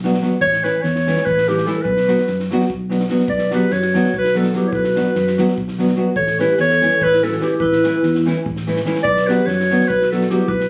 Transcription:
Already playing: fingered electric bass B1
0.04 nylon-string guitar F#3 B3 D4 F#4, snare
0.14 snare
0.21 nylon-string guitar F#3 B3 D4 F#4, snare
0.41 fingered electric bass A1, clarinet C#5, kick
0.53 snare
0.62 nylon-string guitar E3 A3 C#4 E4, clarinet B4, snare
0.82 fingered electric bass E2, clarinet C#5, snare
0.96 snare
1.07 nylon-string guitar E3 A3 C#4 E4, snare
1.17 snare
1.26 fingered electric bass A1, clarinet B4, kick
1.38 snare
1.48 nylon-string guitar E3 A3 C#4 E4, clarinet G4, snare
1.58 snare
1.66 nylon-string guitar E3 A3 C#4 E4, clarinet A4, snare
1.81 clarinet B4, kick
1.86 fingered electric bass B1
1.97 snare
2.07 nylon-string guitar F#3 B3 D4 F#4, snare
2.18 snare
2.27 fingered electric bass F#2, snare
2.40 snare
2.50 nylon-string guitar F#3 B3 D4 F#4, snare
2.61 snare
2.69 fingered electric bass B1, kick
2.89 nylon-string guitar F#3 B3 D4 F#4, snare
3.00 snare
3.09 nylon-string guitar F#3 B3 D4 F#4, snare
3.19 snare
3.27 fingered electric bass B1, vibraphone B4, clarinet D5, kick
3.39 snare
3.51 nylon-string guitar F#3 B3 D4 F#4, vibraphone G4, clarinet B4, snare
3.70 fingered electric bass F#2, vibraphone F#4, clarinet C#5, snare
3.82 snare
3.94 nylon-string guitar F#3 B3 D4 F#4, snare
4.04 snare
4.14 fingered electric bass B1, vibraphone F#4, kick
4.18 clarinet B4
4.25 snare
4.35 nylon-string guitar F#3 B3 D4 F#4, clarinet A4, snare
4.40 vibraphone F#4, snare
4.53 nylon-string guitar F#3 B3 D4 F#4, vibraphone E4, clarinet G4, snare
4.68 vibraphone A4, clarinet C#5
4.73 fingered electric bass B1, vibraphone F#4, clarinet B4, kick
4.84 snare
4.95 nylon-string guitar F#3 B3 D4 F#4, snare
5.15 fingered electric bass F#2, snare
5.27 snare
5.38 nylon-string guitar F#3 B3 D4 F#4, snare
5.48 snare
5.58 fingered electric bass B1, kick
5.68 snare
5.78 nylon-string guitar F#3 B3 D4 F#4, snare
5.88 snare
5.96 nylon-string guitar F#3 B3 D4 F#4
6.16 fingered electric bass A1, vibraphone A4, clarinet C#5, kick
6.27 snare
6.39 nylon-string guitar E3 A3 C#4 E4, vibraphone G4, clarinet B4, snare
6.58 fingered electric bass E2, vibraphone A4, clarinet C#5, snare
6.70 snare
6.82 nylon-string guitar E3 A3 C#4 E4, snare
7.01 fingered electric bass A1, vibraphone E4, clarinet B4, kick
7.13 snare
7.22 nylon-string guitar E3 A3 C#4 E4, vibraphone F#4, clarinet A4, snare
7.32 snare
7.40 nylon-string guitar E3 A3 C#4 E4, vibraphone E4, clarinet G4, snare
7.60 fingered electric bass A1, vibraphone E4, clarinet B4, kick
7.72 snare
7.84 nylon-string guitar E3 A3 C#4 E4, snare
8.03 fingered electric bass E2, snare
8.15 snare
8.26 nylon-string guitar E3 A3 C#4 E4, snare
8.46 fingered electric bass A1, kick
8.56 snare
8.67 nylon-string guitar E3 A3 C#4 E4, snare
8.76 snare
8.85 nylon-string guitar E3 A3 C#4 E4, snare
8.95 snare
9.03 fingered electric bass B1, vibraphone B4, clarinet D5, kick
9.17 snare
9.27 nylon-string guitar F#3 B3 D4 F#4, vibraphone G4, clarinet B4, snare
9.46 fingered electric bass F#2, vibraphone F#4, clarinet C#5, snare
9.60 snare
9.71 nylon-string guitar F#3 B3 D4 F#4, snare
9.81 snare
9.88 fingered electric bass B1, vibraphone F#4, clarinet B4, kick
10.02 snare
10.10 nylon-string guitar F#3 B3 D4 F#4, vibraphone F#4, clarinet A4, snare
10.22 snare
10.30 nylon-string guitar F#3 B3 D4 F#4, vibraphone E4, clarinet G4, snare
10.48 fingered electric bass B1, vibraphone F#4, clarinet B4, kick
10.60 snare

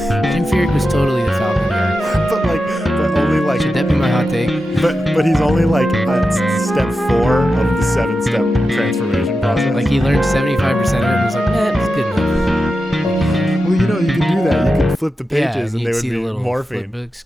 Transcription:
Already playing: string machine G#3 A#3 C#4, tine electric piano G#3 C#4 F4 A#4 F5
0.10 slap bass G#2
0.23 slap bass C#3, string machine C#3 A3 B3 E5 F5, tine electric piano A3 C#4 F4 A4 G5
0.30 tine electric piano B4
0.52 slap bass C#2, tine electric piano B5
0.68 slap bass G1
0.80 slap bass F#1, string machine F#3 G#4 A#4, tine electric piano G#3 F4 F#4 A#4, flugelhorn C5
1.27 slap bass F#2, flugelhorn C#5
1.39 tine electric piano G#3 F4 F#4 C5
1.56 slap bass F#1
1.70 slap bass F#2, flugelhorn F5
2.00 flugelhorn D#5
2.14 slap bass G#1
2.44 slap bass A#1, flugelhorn C#5
2.80 flugelhorn D#5
2.85 slap bass D#2, string machine D#3 F#3 C#4 F4, tine electric piano F#3 D#4 F4 C#5, flugelhorn C#5
3.15 slap bass D#2
3.60 slap bass D#3
3.74 tine electric piano F#3 D#4 F4 C5
3.90 slap bass D#2
4.03 slap bass D#3
4.48 slap bass D#3
4.77 slap bass D#3
4.90 tine electric piano D#5
5.06 slap bass D#3
5.18 tine electric piano F#5
5.34 slap bass A1
5.47 slap bass G#1, string machine F#3 G#3 C4, tine electric piano F#3 C4 F4 A#4
5.79 flugelhorn C5
5.93 slap bass G#2, flugelhorn C#5
6.06 tine electric piano F#3 C4 F4 A#4, flugelhorn D#5
6.22 slap bass G#1
6.35 slap bass G#2, flugelhorn C5
6.67 flugelhorn G#4
6.79 slap bass A#1
6.96 flugelhorn G#4
7.09 slap bass C2
7.22 slap bass F1, string machine F3 D#4 A4, tine electric piano F3 C4 D#4 G#4, flugelhorn A4
7.30 tine electric piano A4
7.52 slap bass B1, flugelhorn A#4
7.80 slap bass A#1, tine electric piano G#3 C#4 F4 A#4, string machine G#3 A#3 C#4
8.26 slap bass A#2
8.38 tine electric piano G#3 C#4 F4 A#4
8.55 slap bass A#1
8.69 slap bass A#2
8.98 tine electric piano F4 A#4
9.13 slap bass F2, tine electric piano G#4 C#5
9.27 tine electric piano A#4 D#5
9.42 slap bass G#2, tine electric piano C5 F5
9.55 string machine C#3 A3 B3 E5 F5, slap bass C#3, tine electric piano A3 C#4 F4 B4
9.85 slap bass C#2
10.00 slap bass G1
10.13 slap bass F#1, string machine F#3 G#4 A#4, tine electric piano G#3 F4 F#4 A#4, flugelhorn C5
10.58 slap bass F#2, flugelhorn C#5
10.71 tine electric piano G#3 F4 F#4 A#4
10.87 slap bass F#1
11.01 slap bass F#2, flugelhorn F5
11.32 flugelhorn D#5
11.46 slap bass G#1
11.74 slap bass A#1, flugelhorn C#5
12.12 flugelhorn A4
12.16 slap bass D#2, string machine D#3 F#3 C#4, tine electric piano F#3 D#4 F4 C#5, flugelhorn A#4
12.47 slap bass D#2
12.92 slap bass D#3
13.04 tine electric piano F#3 D#4 F4 C#5
13.21 slap bass D#2
13.34 slap bass D#3
13.79 slap bass A#2
14.08 slap bass C3
14.20 slap bass D#3, tine electric piano F5 A#5
14.37 tine electric piano C#5 F#5
14.50 slap bass D#2, tine electric piano A#4 D#5
14.65 slap bass G1, tine electric piano G#4 C#5
14.79 slap bass F#1, tine electric piano F#3 C#4 F4 A#4, string machine F#3 C#4 F4 A#4

